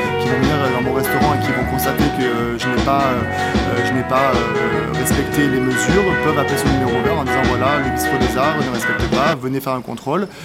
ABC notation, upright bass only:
X:1
M:4/4
L:1/8
Q:"Swing" 1/4=154
K:F#mix
V:1 name="Upright bass" clef=bass
F,,,2 G,,, F,,, E,,,2 G,,, C,, | D,,2 A,,,2 B,,,2 A,,, E,,, | F,,,2 G,,,2 E,,,2 F,,, C,, | D,,2 F,, D,, B,,,2 D,, E,,, |
F,,,2 G,,, F,,, E,,,2 G,,, E,,, | D,,2 E,, F,, B,,,2 C,, F,,, |]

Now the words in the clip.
qui vont venir dans mon restaurant et qui vont constater que je n'ai pas, je n'ai pas respecté les mesures, peuvent appeler ce numéro vert en disant voilà le bistrot des arts ne respecte pas, venez faire un contrôle.